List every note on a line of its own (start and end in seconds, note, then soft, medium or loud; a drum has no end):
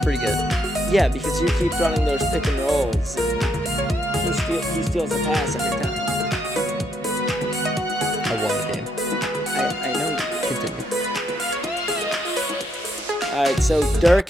0.00 1.92 D#3 medium
0.00 9.66 G#3 medium
0.00 1.92 B3 medium
0.00 1.92 F#4 medium
0.00 0.08 F#4 medium
0.00 0.48 F#5 loud
0.00 0.48 F#6 loud
0.00 kick loud
0.00 closed hi-hat medium
0.15 closed hi-hat soft
0.27 0.44 G#1 medium
0.27 0.32 G#4 medium
0.27 open hi-hat loud
0.27 high conga medium
0.39 closed hi-hat soft
0.39 cowbell medium
0.51 0.54 F#4 medium
0.51 0.77 F5 loud
0.51 0.74 F6 loud
0.51 kick loud
0.51 clap loud
0.51 closed hi-hat medium
0.64 0.68 F#4 medium
0.64 open hi-hat medium
0.75 0.92 G#1 loud
0.75 0.83 D#5 medium
0.75 1.00 D#5 medium
0.75 1.00 D#6 medium
0.75 open hi-hat loud
0.88 closed hi-hat soft
0.99 kick loud
0.99 closed hi-hat medium
0.99 high conga medium
1.12 closed hi-hat soft
1.24 1.41 G#1 medium
1.24 1.73 B4 loud
1.24 1.69 B5 medium
1.24 open hi-hat loud
1.24 cowbell medium
1.36 closed hi-hat soft
1.48 1.65 G#1 medium
1.48 1.53 G#4 loud
1.48 kick loud
1.48 clap loud
1.48 closed hi-hat medium
1.61 1.63 B4 medium
1.61 closed hi-hat soft
1.61 high conga medium
1.72 1.89 G#1 medium
1.72 1.95 F#5 loud
1.72 1.96 F#6 loud
1.72 open hi-hat loud
1.85 1.89 D#5 loud
1.85 closed hi-hat soft
1.96 5.79 C#3 medium
1.96 5.79 A#3 medium
1.96 5.79 F4 medium
1.96 2.01 F4 medium
1.96 2.41 F5 loud
1.96 2.41 F6 loud
1.96 kick loud
1.96 closed hi-hat medium
2.09 closed hi-hat soft
2.20 2.38 A#1 medium
2.20 2.26 G#4 medium
2.20 open hi-hat loud
2.20 high conga medium
2.33 closed hi-hat soft
2.33 cowbell medium
2.44 2.48 F4 medium
2.44 2.67 D#5 medium
2.44 2.67 D#6 medium
2.44 kick loud
2.44 clap loud
2.44 closed hi-hat medium
2.57 2.62 F4 medium
2.57 open hi-hat medium
2.69 2.86 A#1 loud
2.69 2.80 C#5 medium
2.69 2.76 C#5 medium
2.69 2.80 C#6 medium
2.69 open hi-hat loud
2.82 closed hi-hat soft
2.93 kick loud
2.93 closed hi-hat medium
2.93 high conga medium
3.06 closed hi-hat soft
3.17 3.34 A#1 medium
3.17 3.67 A#4 medium
3.17 3.62 A#5 medium
3.17 open hi-hat loud
3.17 cowbell medium
3.30 closed hi-hat soft
3.41 3.59 A#1 medium
3.41 3.46 G#4 loud
3.41 kick loud
3.41 clap loud
3.41 closed hi-hat medium
3.54 3.57 A#4 medium
3.54 closed hi-hat soft
3.54 high conga medium
3.65 3.83 A#1 loud
3.65 3.89 F5 loud
3.65 3.88 F6 loud
3.65 open hi-hat loud
3.78 3.83 C#5 medium
3.78 closed hi-hat soft
3.90 3.95 F4 medium
3.90 4.39 F5 loud
3.90 4.35 F6 loud
3.90 kick loud
3.90 closed hi-hat medium
4.03 closed hi-hat soft
4.14 4.31 A#1 medium
4.14 4.19 G#4 medium
4.14 open hi-hat loud
4.14 high conga medium
4.26 closed hi-hat soft
4.26 cowbell medium
4.38 4.41 F4 medium
4.38 4.64 D#5 loud
4.38 4.62 D#6 loud
4.38 kick loud
4.38 clap loud
4.38 closed hi-hat medium
4.51 4.55 F4 medium
4.51 open hi-hat medium
4.62 4.80 A#1 loud
4.62 4.87 C#5 medium
4.62 4.70 C#5 medium
4.62 4.87 C#6 medium
4.62 open hi-hat loud
4.75 closed hi-hat soft
4.87 kick loud
4.87 closed hi-hat medium
4.87 high conga medium
4.99 closed hi-hat soft
5.11 5.28 A#1 medium
5.11 5.56 A#4 loud
5.11 5.56 A#5 medium
5.11 open hi-hat loud
5.11 cowbell medium
5.24 closed hi-hat soft
5.35 5.52 A#1 medium
5.35 5.40 G#4 loud
5.35 kick loud
5.35 clap loud
5.35 closed hi-hat medium
5.47 5.50 A#4 medium
5.47 closed hi-hat soft
5.47 high conga medium
5.59 5.76 A#1 medium
5.59 5.70 F5 loud
5.59 5.70 F6 loud
5.59 open hi-hat loud
5.72 5.76 C#5 loud
5.72 closed hi-hat soft
5.83 9.67 D#3 medium
5.83 13.05 B3 medium
5.83 9.67 F#4 medium
5.83 5.88 F#4 medium
5.83 6.33 F5 loud
5.83 6.28 F6 loud
5.83 kick loud
5.83 closed hi-hat medium
5.83 riser medium
5.96 closed hi-hat soft
6.08 6.25 G#1 medium
6.08 6.13 G#4 medium
6.08 open hi-hat loud
6.08 high conga medium
6.20 closed hi-hat soft
6.20 cowbell medium
6.20 high bongo soft
6.32 6.35 F#4 medium
6.32 6.57 D#5 loud
6.32 6.56 D#6 loud
6.32 kick loud
6.32 clap loud
6.32 closed hi-hat medium
6.44 6.49 F#4 medium
6.44 open hi-hat medium
6.56 6.73 G#1 loud
6.56 6.61 B4 loud
6.56 6.80 C#5 medium
6.56 6.80 C#6 medium
6.56 open hi-hat loud
6.56 high bongo medium
6.69 closed hi-hat soft
6.80 kick loud
6.80 closed hi-hat medium
6.80 high conga medium
6.93 closed hi-hat soft
7.04 7.21 G#1 medium
7.04 7.54 B4 loud
7.04 7.49 B5 medium
7.04 open hi-hat loud
7.04 cowbell medium
7.04 high bongo soft
7.17 closed hi-hat soft
7.28 7.46 G#1 medium
7.28 7.34 G#4 loud
7.28 kick loud
7.28 clap loud
7.28 closed hi-hat medium
7.41 7.44 B4 medium
7.41 closed hi-hat soft
7.41 high bongo medium
7.41 high conga medium
7.53 7.70 G#1 medium
7.53 7.76 F#5 loud
7.53 7.76 F#6 loud
7.53 open hi-hat loud
7.65 7.70 D#5 loud
7.65 closed hi-hat soft
7.77 7.82 F#4 medium
7.77 8.22 F#5 loud
7.77 8.22 F#6 loud
7.77 kick loud
7.77 closed hi-hat medium
7.90 closed hi-hat soft
7.90 high bongo soft
8.01 8.18 G#1 medium
8.01 8.06 G#4 medium
8.01 open hi-hat loud
8.01 high conga medium
8.14 closed hi-hat soft
8.14 cowbell medium
8.25 8.28 F#4 medium
8.25 8.51 F5 loud
8.25 8.48 F6 loud
8.25 kick loud
8.25 clap loud
8.25 closed hi-hat medium
8.25 high bongo medium
8.38 8.43 F#4 medium
8.38 open hi-hat medium
8.49 8.67 G#1 loud
8.49 8.54 B4 loud
8.49 8.74 D#5 medium
8.49 8.74 D#6 medium
8.49 open hi-hat loud
8.62 closed hi-hat soft
8.73 kick loud
8.73 closed hi-hat medium
8.73 high bongo soft
8.73 high conga medium
8.86 closed hi-hat soft
8.97 9.15 G#1 medium
8.97 9.43 B4 medium
8.97 9.43 B5 medium
8.97 open hi-hat loud
8.97 cowbell medium
9.10 closed hi-hat soft
9.10 high bongo medium
9.22 9.39 G#1 medium
9.22 9.27 G#4 loud
9.22 kick loud
9.22 clap loud
9.22 closed hi-hat medium
9.34 9.37 B4 medium
9.34 closed hi-hat soft
9.34 high conga medium
9.46 9.63 G#1 medium
9.46 9.72 F#5 loud
9.46 9.69 F#6 loud
9.46 open hi-hat medium
9.59 9.63 D#5 loud
9.59 closed hi-hat soft
9.59 high bongo soft
9.70 13.06 C#3 medium
9.70 13.06 G#3 medium
9.70 13.06 F4 medium
9.70 9.75 F4 medium
9.70 10.20 F5 loud
9.70 10.19 F6 loud
9.70 kick loud
9.70 closed hi-hat medium
9.83 closed hi-hat soft
9.94 10.12 C#2 loud
9.94 10.00 G#4 medium
9.94 open hi-hat loud
9.94 high bongo medium
9.94 high conga medium
10.07 closed hi-hat soft
10.07 cowbell medium
10.19 10.22 F4 medium
10.19 10.45 D#5 loud
10.19 10.43 D#6 loud
10.19 kick loud
10.19 clap loud
10.19 closed hi-hat medium
10.31 10.36 F4 medium
10.31 open hi-hat medium
10.43 10.60 C#2 loud
10.43 10.48 B4 loud
10.43 10.67 C#5 medium
10.43 10.67 C#6 medium
10.43 open hi-hat loud
10.43 high bongo soft
10.56 closed hi-hat soft
10.67 kick loud
10.67 closed hi-hat medium
10.67 high conga medium
10.79 closed hi-hat soft
10.79 high bongo medium
10.91 11.09 C#2 medium
10.91 11.36 B4 loud
10.91 11.36 B5 medium
10.91 open hi-hat loud
10.91 cowbell medium
11.04 closed hi-hat soft
11.16 11.33 C#2 medium
11.16 11.21 G#4 loud
11.16 kick loud
11.16 clap loud
11.16 closed hi-hat medium
11.28 11.31 B4 medium
11.28 closed hi-hat soft
11.28 high bongo soft
11.28 high conga loud
11.40 11.57 C#2 medium
11.40 11.51 F5 loud
11.40 11.51 F6 loud
11.40 open hi-hat medium
11.52 11.57 C#5 loud
11.52 closed hi-hat soft
11.63 11.69 F4 medium
11.63 12.01 F5 loud
11.63 12.09 F6 loud
11.63 kick loud
11.63 closed hi-hat medium
11.63 high bongo medium
11.77 closed hi-hat soft
11.88 12.05 C#2 loud
11.88 11.93 G#4 medium
11.88 open hi-hat loud
11.88 high conga loud
12.01 12.12 D#5 loud
12.01 closed hi-hat soft
12.01 cowbell medium
12.12 12.15 F4 medium
12.12 12.38 D#5 loud
12.12 12.36 D#6 loud
12.12 kick loud
12.12 clap loud
12.12 closed hi-hat medium
12.12 high bongo soft
12.25 12.30 F4 medium
12.25 open hi-hat medium
12.36 12.54 C#2 loud
12.36 12.42 B4 loud
12.36 12.61 C#5 medium
12.36 12.61 C#6 medium
12.36 open hi-hat loud
12.49 closed hi-hat soft
12.49 high bongo medium
12.60 kick loud
12.60 closed hi-hat medium
12.60 high conga medium
12.74 closed hi-hat soft
12.84 13.02 C#2 medium
12.84 open hi-hat loud
12.84 cowbell medium
12.98 closed hi-hat soft
12.98 high bongo soft
13.09 13.17 G#4 loud
13.22 13.26 F5 loud
13.22 snare medium
13.46 13.51 C#5 loud
13.46 snare loud
13.57 14.21 D#3 medium
13.57 14.21 G#3 medium
13.57 14.21 B3 medium
13.57 13.63 F#4 medium
13.57 14.21 F#4 medium
13.57 kick loud
13.57 closed hi-hat medium
13.57 crash loud
13.57 sub drop medium
13.57 high conga loud
13.82 13.99 G#1 loud
13.82 13.87 G#4 medium
13.82 open hi-hat loud
13.94 closed hi-hat medium
13.94 cowbell medium
13.94 high bongo soft
14.06 14.09 F#4 medium
14.06 14.21 D#5 medium
14.06 14.21 D#6 medium
14.06 kick loud
14.06 clap loud
14.06 closed hi-hat medium